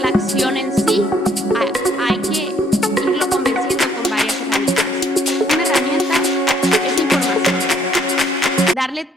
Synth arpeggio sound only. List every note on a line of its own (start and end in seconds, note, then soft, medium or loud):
0.14 0.17 F#4 loud
0.88 0.93 A4 loud
1.12 1.14 F#4 medium
1.26 1.29 F#4 medium
1.51 1.53 A4 medium
1.61 1.63 C#5 medium
1.85 1.89 F#4 medium
2.10 2.12 F#4 loud
2.83 2.89 A4 loud
3.07 3.11 F#4 medium
3.21 3.23 F#4 loud
3.32 3.34 F#4 medium
3.46 3.48 C#4 medium
3.56 3.60 F#5 medium
3.80 3.84 F#4 medium
4.05 4.07 F#4 loud
4.78 4.84 A4 medium
5.02 5.05 F#4 medium
5.16 5.19 F#4 medium
5.41 5.44 A4 medium
5.51 5.53 C#5 medium
5.75 5.79 F#4 medium
6.00 6.02 F#4 loud
6.73 6.79 A4 loud
6.97 7.00 F#4 medium
7.12 7.14 F#4 medium
7.36 7.39 A4 medium
7.46 7.49 C#5 medium
7.71 7.75 F#4 medium
7.95 7.97 F#4 medium
8.68 8.72 F#4 medium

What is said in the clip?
la acción en sí, hay que irlo convenciendo con varias herramientas. Una herramienta es información. Darle